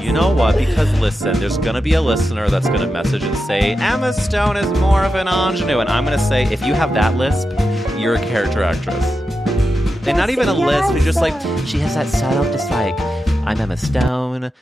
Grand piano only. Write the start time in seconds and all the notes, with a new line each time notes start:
0.08 E3 A#3 C4 A4
0.39 F4 F5
0.50 D4 F4 A4 D5
1.20 D3 A3 C4 F4
1.49 D3 A#3 C4 D#4
2.06 D#3 A3 C4 F4
2.63 D3 A#3 C4 F4 G4 A4 C5 F5
2.77 D4 G4 A#4 D5
3.20 D3 A#3 C4 G4
3.35 A#5
3.49 G5
3.63 F5
3.92 D#5
4.07 D#5
4.61 F3 C4 D#4 A4
5.03 G4 D5 G5
5.31 F3 A#3 D4 F4 A4 D5 F5
5.61 D4 F4 A4 D5
5.77 D#4 D#5
5.89 F4 F5
6.06 F4 F5
6.18 G#4 B4 D#5 G#5
6.62 F#4 F#5
6.73 F4 G#4 B4 F5
6.89 F3 B3 C#4 G#4
7.29 F#4 A#4 D#5 F#5
7.57 F4 A#4 F5
7.85 C#4 G#4 A#4 C#5
8.03 D#4 D#5
8.15 F4 A#4 F5
8.43 G4 C5 D#5 G5
8.88 F4 F5
9.01 F#4 A4 C5 F#5
9.45 F3 A#3 D4 G4
10.42 F3 A#3 D4 G4
10.87 D#3 A#3 C4 G4
11.44 F3 C4 D#4 A4
11.84 G4 D5 G5
12.13 F4 D5 F5
12.29 F3 A#3 D4 A4
12.42 D4 F4 A4 D5
12.53 E5
12.59 F4 F5
12.72 A4 D5 A5
12.99 A#4 D5 G5 A#5
13.99 D3 A3 C4 F4